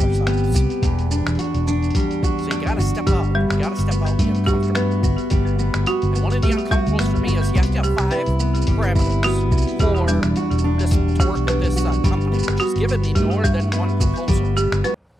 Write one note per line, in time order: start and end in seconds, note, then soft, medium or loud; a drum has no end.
0.00 0.54 G1 medium
0.00 0.83 C3 medium
0.00 1.42 G3 medium
0.00 0.26 B3 medium
0.00 0.54 G4 medium
0.00 shaker medium
0.15 closed hi-hat soft
0.15 shaker soft
0.26 1.11 B3 medium
0.26 finger snap medium
0.26 closed hi-hat medium
0.26 shaker soft
0.33 shaker soft
0.37 shaker soft
0.43 shaker soft
0.54 0.66 C2 medium
0.54 1.38 G4 medium
0.54 kick medium
0.54 shaker medium
0.70 closed hi-hat soft
0.70 shaker soft
0.82 1.20 E1 medium
0.82 3.07 E2 medium
0.82 kick loud
0.82 closed hi-hat medium
0.82 shaker soft
0.99 closed hi-hat soft
0.99 shaker soft
1.11 1.67 D4 medium
1.11 shaker medium
1.26 1.36 E1 medium
1.26 finger snap medium
1.26 closed hi-hat soft
1.26 shaker soft
1.35 2.23 F#4 medium
1.35 closed hi-hat soft
1.39 closed hi-hat medium
1.39 shaker soft
1.44 closed hi-hat soft
1.54 1.90 E1 medium
1.54 closed hi-hat soft
1.54 shaker soft
1.67 2.51 D4 medium
1.67 shaker medium
1.82 closed hi-hat soft
1.82 shaker soft
1.90 closed hi-hat soft
1.95 3.07 G3 medium
1.95 kick medium
1.95 closed hi-hat medium
1.95 shaker soft
2.00 closed hi-hat soft
2.11 closed hi-hat soft
2.11 shaker soft
2.23 2.78 F#4 medium
2.23 kick medium
2.23 shaker medium
2.39 closed hi-hat soft
2.51 3.35 D4 medium
2.51 finger snap medium
2.51 closed hi-hat medium
2.51 shaker soft
2.66 kick medium
2.66 closed hi-hat soft
2.66 shaker soft
2.78 2.90 G1 medium
2.78 3.62 F#4 medium
2.78 shaker medium
2.95 closed hi-hat soft
2.95 shaker soft
3.07 3.45 G1 medium
3.07 5.30 G3 medium
3.07 3.24 G4 medium
3.07 kick loud
3.07 closed hi-hat medium
3.07 shaker soft
3.23 shaker soft
3.35 3.62 G3 medium
3.35 3.91 B3 medium
3.50 3.60 G1 medium
3.50 finger snap medium
3.50 shaker soft
3.63 4.46 F#4 medium
3.63 closed hi-hat medium
3.63 shaker soft
3.79 4.14 G1 medium
3.79 closed hi-hat soft
3.79 shaker soft
3.91 4.75 B3 medium
3.91 shaker medium
4.06 closed hi-hat soft
4.06 shaker soft
4.19 5.04 G2 loud
4.19 6.42 A3 medium
4.19 kick medium
4.19 closed hi-hat medium
4.19 shaker soft
4.35 closed hi-hat soft
4.35 shaker soft
4.46 5.02 F#4 medium
4.46 4.74 G4 medium
4.46 kick medium
4.46 shaker medium
4.63 closed hi-hat soft
4.63 shaker soft
4.75 5.58 B3 medium
4.75 5.02 B4 medium
4.75 finger snap medium
4.75 closed hi-hat medium
4.75 shaker soft
4.91 shaker soft
5.03 5.15 G1 medium
5.03 5.86 F#4 medium
5.03 kick medium
5.03 shaker medium
5.18 closed hi-hat soft
5.18 shaker soft
5.30 5.69 G1 medium
5.30 8.68 G3 medium
5.30 kick loud
5.30 closed hi-hat medium
5.30 shaker soft
5.47 shaker soft
5.59 6.15 B3 medium
5.59 shaker medium
5.74 5.84 G1 medium
5.74 finger snap medium
5.74 shaker soft
5.86 6.70 F#4 medium
5.86 6.14 F#4 medium
5.86 closed hi-hat medium
5.86 shaker soft
6.02 6.39 G1 medium
6.02 closed hi-hat soft
6.02 shaker soft
6.15 6.99 B3 medium
6.15 shaker medium
6.30 closed hi-hat soft
6.30 shaker soft
6.42 7.62 A3 medium
6.42 6.61 G4 medium
6.42 kick loud
6.42 closed hi-hat medium
6.51 shaker soft
6.58 closed hi-hat soft
6.58 shaker soft
6.71 6.98 G3 loud
6.71 7.26 F#4 medium
6.71 kick loud
6.71 shaker medium
6.87 6.96 D2 medium
6.87 closed hi-hat soft
6.87 shaker soft
6.99 7.21 G1 medium
6.99 7.83 B3 medium
6.99 finger snap medium
6.99 closed hi-hat medium
6.99 shaker soft
7.15 kick medium
7.15 shaker soft
7.27 7.49 G1 medium
7.27 7.61 F#4 medium
7.27 shaker medium
7.43 closed hi-hat soft
7.43 shaker soft
7.55 7.93 C2 loud
7.55 9.80 C3 medium
7.55 kick loud
7.55 shaker soft
7.63 closed hi-hat medium
7.71 shaker soft
7.83 8.39 B3 medium
7.83 8.10 G4 medium
7.83 shaker medium
7.98 8.08 C2 medium
7.98 finger snap medium
7.98 shaker soft
8.11 8.95 E4 medium
8.11 8.38 B4 medium
8.11 closed hi-hat medium
8.11 shaker soft
8.26 8.63 C2 medium
8.26 closed hi-hat soft
8.26 shaker soft
8.39 9.23 B3 medium
8.39 shaker medium
8.55 closed hi-hat soft
8.55 shaker soft
8.61 shaker soft
8.67 9.52 G1 medium
8.67 10.39 G3 medium
8.67 kick medium
8.67 closed hi-hat medium
8.83 closed hi-hat soft
8.83 shaker soft
8.95 9.51 E4 medium
8.95 kick loud
8.95 shaker medium
8.98 shaker medium
9.01 shaker soft
9.03 shaker soft
9.05 shaker soft
9.09 closed hi-hat soft
9.09 shaker soft
9.11 shaker soft
9.23 10.08 B3 medium
9.23 9.51 F#4 medium
9.23 finger snap medium
9.23 closed hi-hat medium
9.23 shaker soft
9.40 shaker soft
9.52 9.64 C2 medium
9.52 10.11 E4 medium
9.52 kick loud
9.52 shaker medium
9.57 shaker medium
9.62 shaker soft
9.67 closed hi-hat soft
9.67 shaker soft
9.79 10.17 E1 medium
9.79 12.04 E2 medium
9.79 9.97 G4 medium
9.79 kick loud
9.79 closed hi-hat medium
9.79 shaker soft
9.96 shaker soft
10.08 10.35 G3 medium
10.08 10.64 D4 medium
10.08 shaker medium
10.23 10.33 E1 medium
10.23 finger snap medium
10.23 closed hi-hat soft
10.23 shaker soft
10.36 11.20 F#4 medium
10.36 closed hi-hat medium
10.36 shaker soft
10.51 11.19 E1 medium
10.51 closed hi-hat soft
10.51 shaker soft
10.58 shaker medium
10.64 11.48 D4 medium
10.79 closed hi-hat soft
10.79 shaker soft
10.91 12.04 G3 medium
10.91 kick loud
10.91 closed hi-hat medium
10.91 shaker soft
11.08 shaker soft
11.11 shaker soft
11.16 11.32 D2 medium
11.16 11.47 G4 medium
11.16 kick loud
11.16 shaker soft
11.20 11.76 F#4 medium
11.20 shaker medium
11.30 shaker soft
11.35 11.99 B1 loud
11.35 closed hi-hat soft
11.35 shaker soft
11.47 12.31 D4 medium
11.47 11.74 B4 medium
11.47 finger snap medium
11.47 closed hi-hat medium
11.47 shaker soft
11.63 kick medium
11.63 closed hi-hat soft
11.63 shaker soft
11.76 12.59 F#4 medium
11.76 shaker medium
11.92 closed hi-hat soft
11.92 shaker soft
12.04 12.42 G1 medium
12.04 14.28 G3 medium
12.04 kick loud
12.04 closed hi-hat medium
12.04 shaker soft
12.21 shaker soft
12.32 12.88 B3 medium
12.32 shaker soft
12.39 shaker soft
12.43 shaker medium
12.48 12.57 G1 medium
12.48 finger snap medium
12.48 shaker soft
12.60 13.43 F#4 medium
12.60 12.87 F#4 medium
12.60 closed hi-hat medium
12.60 shaker soft
12.76 13.11 G1 medium
12.76 closed hi-hat soft
12.76 shaker soft
12.88 13.72 B3 medium
12.88 shaker medium
13.04 closed hi-hat soft
13.04 shaker soft
13.15 14.02 G2 loud
13.15 14.94 A3 medium
13.15 13.33 G4 medium
13.15 kick medium
13.15 closed hi-hat medium
13.15 shaker soft
13.31 closed hi-hat soft
13.31 shaker soft
13.44 13.71 G3 medium
13.44 13.99 F#4 medium
13.44 kick loud
13.44 shaker medium
13.60 closed hi-hat soft
13.60 shaker soft
13.72 14.56 B3 medium
13.72 finger snap medium
13.72 closed hi-hat medium
13.72 shaker soft
13.89 shaker soft
14.00 14.12 G1 medium
14.00 14.83 F#4 medium
14.00 kick loud
14.00 shaker medium
14.16 closed hi-hat soft
14.16 shaker soft
14.28 14.66 G1 loud
14.28 14.94 G3 medium
14.28 kick loud
14.28 closed hi-hat medium
14.28 shaker soft
14.45 shaker soft
14.56 14.94 B3 medium
14.56 14.83 G4 medium
14.56 shaker medium
14.72 14.81 G1 medium
14.72 finger snap medium
14.72 shaker soft
14.84 14.94 F#4 medium
14.84 14.94 B4 medium
14.84 closed hi-hat medium
14.84 shaker soft